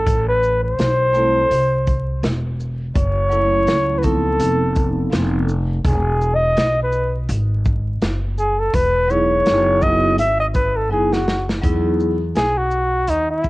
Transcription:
0.00 0.24 A4 loud
0.06 0.75 A1 loud
0.06 kick loud
0.06 closed hi-hat medium
0.28 0.62 B4 loud
0.43 shaker soft
0.64 2.41 C5 loud
0.79 1.48 B1 medium
0.79 snare loud
0.79 closed hi-hat medium
1.13 1.41 G3 medium
1.13 1.41 A3 medium
1.13 1.42 C4 medium
1.13 1.42 E4 medium
1.13 1.43 A4 medium
1.13 shaker medium
1.50 2.19 C2 medium
1.50 closed hi-hat medium
1.87 kick medium
1.87 closed hi-hat soft
1.87 shaker soft
2.23 2.92 E1 medium
2.23 snare loud
2.23 closed hi-hat medium
2.60 shaker medium
2.95 3.64 F#1 medium
2.95 4.00 C#5 loud
2.95 kick loud
2.95 closed hi-hat medium
3.30 4.33 F#3 medium
3.30 4.33 A3 medium
3.30 4.34 C#4 medium
3.30 4.34 E4 medium
3.30 4.04 A4 medium
3.30 shaker soft
3.67 4.37 C#2 loud
3.67 snare loud
3.67 closed hi-hat medium
3.98 5.06 F3 medium
3.98 4.06 B4 medium
4.03 5.06 B3 medium
4.03 5.06 C4 medium
4.03 5.07 D#4 medium
4.03 5.13 A4 loud
4.03 5.07 A4 medium
4.03 kick medium
4.03 closed hi-hat soft
4.03 shaker medium
4.40 5.09 F1 loud
4.40 closed hi-hat medium
4.76 kick medium
4.76 closed hi-hat soft
4.76 shaker soft
5.10 5.81 F1 medium
5.10 5.38 F3 medium
5.10 5.39 B3 medium
5.10 5.39 C4 medium
5.10 5.40 D#4 medium
5.10 5.40 A4 medium
5.10 snare loud
5.10 closed hi-hat medium
5.49 shaker medium
5.85 6.53 E1 loud
5.85 6.36 G#4 medium
5.85 kick loud
5.85 closed hi-hat medium
6.21 shaker soft
6.35 6.82 D#5 loud
6.57 7.26 B1 medium
6.57 snare loud
6.57 closed hi-hat medium
6.83 7.16 B4 medium
6.92 shaker medium
7.29 7.98 G#1 loud
7.29 closed hi-hat medium
7.65 kick medium
7.65 shaker soft
8.01 8.70 F#1 medium
8.01 snare loud
8.01 closed hi-hat medium
8.38 8.61 G#4 medium
8.38 shaker medium
8.59 8.76 A4 medium
8.73 9.42 E1 loud
8.73 9.12 B4 loud
8.73 kick loud
8.73 closed hi-hat medium
9.08 9.80 F#3 medium
9.08 9.80 B3 medium
9.08 9.81 D#4 medium
9.08 9.82 E4 medium
9.08 10.13 G#4 medium
9.08 9.84 C#5 loud
9.08 shaker soft
9.46 10.18 F#1 medium
9.46 snare loud
9.46 closed hi-hat medium
9.81 10.09 F#3 medium
9.81 10.09 B3 medium
9.81 10.09 D#4 medium
9.81 10.10 E4 medium
9.81 10.10 F#4 medium
9.81 10.19 D#5 loud
9.81 kick medium
9.81 shaker medium
10.18 10.91 G#1 medium
10.18 10.38 E5 loud
10.18 closed hi-hat medium
10.40 10.47 D#5 medium
10.55 10.78 B4 loud
10.55 kick medium
10.55 closed hi-hat soft
10.55 shaker soft
10.76 10.91 A4 medium
10.90 11.60 F#1 medium
10.90 11.17 F#3 medium
10.90 11.18 B3 medium
10.90 11.18 D#4 medium
10.90 11.19 E4 medium
10.90 11.14 G#4 medium
10.90 11.19 G#4 medium
11.13 11.49 F#4 medium
11.13 snare medium
11.28 snare medium
11.49 snare medium
11.62 12.32 E2 loud
11.62 12.15 F#3 medium
11.62 12.16 B3 medium
11.62 12.16 D#4 medium
11.62 12.16 E4 medium
11.62 12.17 G#4 loud
11.62 kick loud
11.62 closed hi-hat medium
12.00 shaker soft
12.35 13.04 B1 medium
12.35 12.59 G#4 medium
12.35 snare loud
12.35 closed hi-hat medium
12.57 13.11 F#4 loud
12.71 shaker soft
13.07 13.50 D#2 medium
13.07 13.29 D#4 medium
13.07 closed hi-hat medium
13.30 13.50 E4 medium
13.42 13.50 F#3 medium
13.42 13.50 B3 medium
13.42 13.50 D#4 medium
13.42 13.50 E4 medium
13.42 13.50 G#4 medium
13.42 kick medium
13.42 shaker soft

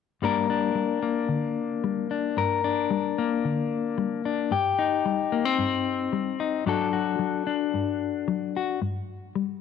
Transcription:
0.22 0.71 G2 medium
0.22 0.75 G3 medium
0.22 1.02 A#3 medium
0.22 0.49 D4 soft
0.22 2.35 A#4 medium
0.50 2.10 D4 medium
0.75 1.24 G3 medium
1.02 3.17 A#3 soft
1.29 1.78 D3 medium
1.84 2.32 G3 medium
2.11 2.63 D4 soft
2.37 2.86 G2 medium
2.37 4.50 A#4 medium
2.64 4.24 D4 medium
2.90 3.39 G3 medium
3.18 4.53 A#3 medium
3.45 3.93 D3 medium
3.98 4.47 G3 medium
4.25 4.52 D4 soft
4.51 5.00 G2 medium
4.51 6.67 G4 medium
4.79 6.39 D#4 medium
5.05 5.54 G3 medium
5.32 5.45 A#3 medium
5.45 6.67 C4 soft
5.58 6.08 G2 medium
6.13 6.62 G3 medium
6.40 6.64 D#4 soft
6.66 7.15 G2 medium
6.66 7.18 F#3 medium
6.66 7.46 D4 medium
6.66 6.92 F#4 medium
6.66 8.79 A4 medium
6.93 8.54 F#4 medium
7.19 7.68 F#3 medium
7.47 8.78 D4 medium
7.74 8.23 G2 medium
8.28 8.76 F#3 medium
8.57 8.79 F#4 medium
8.82 9.30 G2 medium
9.35 9.61 G3 medium

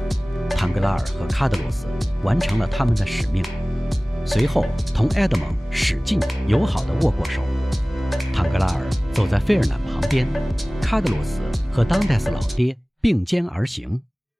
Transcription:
0.00 5.81 E1 medium
0.00 5.83 E3 medium
0.00 5.83 B3 medium
0.00 7.38 F#4 medium
0.00 6.80 G4 medium
0.00 12.58 D5 medium
0.11 kick loud
0.11 shaker medium
0.51 low woodblock medium
0.51 shaker medium
0.59 finger snap loud
0.59 shaker medium
0.83 low woodblock soft
0.98 kick medium
0.98 shaker soft
1.06 shaker medium
1.30 kick loud
1.30 shaker medium
1.54 finger snap loud
1.54 shaker medium
1.70 kick medium
2.01 kick loud
2.01 shaker medium
2.41 low woodblock medium
2.41 shaker medium
2.49 finger snap loud
2.49 shaker medium
2.73 low woodblock soft
2.88 kick medium
2.97 shaker medium
3.20 kick loud
3.20 shaker medium
3.44 finger snap loud
3.44 shaker medium
3.92 kick loud
3.92 shaker medium
4.31 low woodblock medium
4.31 shaker medium
4.39 finger snap loud
4.39 shaker medium
4.63 low woodblock soft
4.79 kick medium
4.79 shaker soft
4.87 shaker medium
5.11 kick loud
5.11 shaker medium
5.35 finger snap medium
5.35 shaker soft
5.50 kick medium
5.82 9.62 C2 medium
5.82 9.63 C3 medium
5.82 kick loud
5.82 shaker medium
5.88 12.58 C4 medium
5.98 10.57 B4 medium
6.10 12.58 E4 medium
6.22 low woodblock medium
6.22 shaker medium
6.30 finger snap loud
6.30 shaker soft
6.54 low woodblock soft
6.69 kick medium
6.77 shaker medium
7.01 kick loud
7.01 shaker soft
7.25 finger snap loud
7.25 shaker soft
7.73 kick loud
7.73 shaker medium
8.12 low woodblock medium
8.12 shaker medium
8.20 finger snap loud
8.20 shaker soft
8.44 low woodblock soft
8.60 kick medium
8.60 shaker soft
8.68 shaker medium
8.92 kick loud
8.92 shaker soft
9.16 finger snap medium
9.16 shaker soft
9.31 kick medium
9.63 12.58 D1 medium
9.63 12.58 D3 medium
9.63 kick loud
9.63 shaker medium
9.94 12.58 F#4 medium
10.03 low woodblock medium
10.03 shaker medium
10.11 finger snap medium
10.11 shaker medium
10.35 low woodblock soft
10.50 kick medium
10.59 shaker medium
10.82 kick loud
10.82 shaker medium
11.07 finger snap medium
11.07 shaker soft
11.54 kick loud
11.54 shaker medium
11.94 low woodblock medium
11.94 shaker medium
12.02 finger snap loud
12.02 shaker medium
12.26 low woodblock soft
12.41 kick medium
12.41 shaker soft
12.49 shaker medium

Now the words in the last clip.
唐格拉尔和卡德罗斯完成了他们的使命，随后同埃德蒙使劲友好地握过手。唐格拉尔走在费尔南旁边，卡德罗斯和当代斯老爹并肩而行，